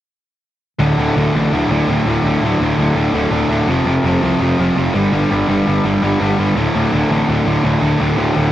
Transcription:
0.79 picked electric bass D1, overdriven electric guitar D2 A2 D3
0.97 picked electric bass D1, overdriven electric guitar D2 A2 D3
1.16 picked electric bass D1, overdriven electric guitar D2 A2 D3
1.33 picked electric bass A1, overdriven electric guitar D2 A2 D3
1.51 picked electric bass D1, overdriven electric guitar D2 A2 D3
1.69 picked electric bass D1, overdriven electric guitar D2 A2 D3
1.87 picked electric bass D1, overdriven electric guitar D2 A2 D3
2.06 picked electric bass D1, overdriven electric guitar D2 A2 D3
2.23 picked electric bass D1, overdriven electric guitar D2 A2 D3
2.41 picked electric bass D1, overdriven electric guitar D2 A2 D3
2.60 picked electric bass D1, overdriven electric guitar D2 A2 D3
2.78 picked electric bass D1, overdriven electric guitar D2 A2 D3
2.95 picked electric bass D1, overdriven electric guitar D2 A2 D3
3.13 picked electric bass D1, overdriven electric guitar D2 A2 D3
3.31 picked electric bass D1, overdriven electric guitar D2 A2 D3
3.49 picked electric bass D1, overdriven electric guitar D2 A2 D3
3.67 picked electric bass F1, overdriven electric guitar F2 C3 F3
3.85 picked electric bass F1, overdriven electric guitar F2 C3 F3
4.04 picked electric bass F1, overdriven electric guitar F2 C3 F3
4.21 picked electric bass C2, overdriven electric guitar F2 C3 F3
4.40 picked electric bass F1, overdriven electric guitar F2 C3 F3
4.59 picked electric bass F1, overdriven electric guitar F2 C3 F3
4.76 picked electric bass F1, overdriven electric guitar F2 C3 F3
4.94 picked electric bass G1, overdriven electric guitar G2 D3 G3
5.12 picked electric bass G1, overdriven electric guitar G2 D3 G3
5.31 picked electric bass G1, overdriven electric guitar G2 D3 G3
5.49 picked electric bass G1, overdriven electric guitar G2 D3 G3
5.67 picked electric bass G1, overdriven electric guitar G2 D3 G3
5.85 picked electric bass G1, overdriven electric guitar G2 D3 G3
6.02 picked electric bass G1, overdriven electric guitar G2 D3 G3
6.20 picked electric bass G1, overdriven electric guitar G2 D3 G3
6.38 picked electric bass G1, overdriven electric guitar G2 D3 G3
6.56 picked electric bass D1, overdriven electric guitar D2 A2 D3
6.74 picked electric bass D1, overdriven electric guitar D2 A2 D3
6.92 picked electric bass D1, overdriven electric guitar D2 A2 D3
7.09 picked electric bass A1, overdriven electric guitar D2 A2 D3
7.28 picked electric bass D1, overdriven electric guitar D2 A2 D3
7.45 picked electric bass D1, overdriven electric guitar D2 A2 D3
7.64 picked electric bass D1, overdriven electric guitar D2 A2 D3
7.81 picked electric bass D1, overdriven electric guitar D2 A2 D3
7.98 picked electric bass D1, overdriven electric guitar D2 A2 D3
8.17 picked electric bass D1, overdriven electric guitar D2 A2 D3
8.33 picked electric bass D1, overdriven electric guitar D2 A2 D3

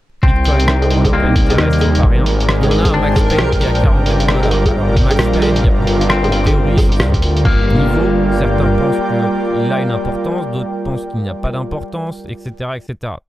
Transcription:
0.22 detuned saw bass C2, analog synth pad C3, clean electric guitar C4, synth texture A#4, kick
0.43 analog synth pad D#4 A#4, open hi-hat
0.49 analog synth pad D5
0.54 analog synth pad G3
0.60 closed hi-hat
0.68 cross-stick
0.82 closed hi-hat, low woodblock
0.91 open hi-hat
1.05 kick, closed hi-hat, low woodblock
1.13 clean electric guitar A#3 C4
1.36 kick, open hi-hat
1.50 closed hi-hat, low woodblock
1.58 detuned saw bass D#2, cross-stick
1.73 closed hi-hat
1.81 open hi-hat, low woodblock
1.95 closed hi-hat
2.03 detuned saw bass G#1, analog synth pad G#3, kick
2.14 analog synth pad G#4
2.26 analog synth pad G5, open hi-hat
2.40 analog synth pad C5, closed hi-hat
2.49 cross-stick
2.63 closed hi-hat, low woodblock
2.71 open hi-hat
2.85 kick, closed hi-hat, low woodblock
2.94 clean electric guitar D4
3.16 kick, open hi-hat, low woodblock
3.30 closed hi-hat
3.38 detuned saw bass C2, cross-stick
3.52 kick, closed hi-hat
3.61 detuned saw bass A#1, open hi-hat
3.75 closed hi-hat
3.84 detuned saw bass G1, analog synth pad G3, kick
4.05 analog synth pad F4, open hi-hat
4.20 closed hi-hat
4.29 cross-stick
4.43 closed hi-hat, low woodblock
4.51 open hi-hat
4.66 kick, closed hi-hat, low woodblock
4.96 kick, open hi-hat
5.11 closed hi-hat, low woodblock
5.19 detuned saw bass A#1, cross-stick
5.33 closed hi-hat
5.42 open hi-hat, low woodblock
5.56 closed hi-hat
5.64 detuned saw bass G1, kick
5.87 open hi-hat
6.01 closed hi-hat
6.10 clean electric guitar C4, cross-stick
6.24 closed hi-hat, low woodblock
6.32 open hi-hat
6.46 kick, closed hi-hat, low woodblock
6.77 kick, open hi-hat, low woodblock
6.92 closed hi-hat
7.00 detuned saw bass D2, cross-stick
7.14 kick, closed hi-hat
7.22 open hi-hat
7.37 closed hi-hat
7.45 detuned saw bass G1, analog synth pad G3, clean electric guitar A#3, kick, floor tom, crash
7.53 analog synth pad F4
7.60 analog synth pad A#4
7.66 analog synth pad D5
7.72 analog synth pad G5

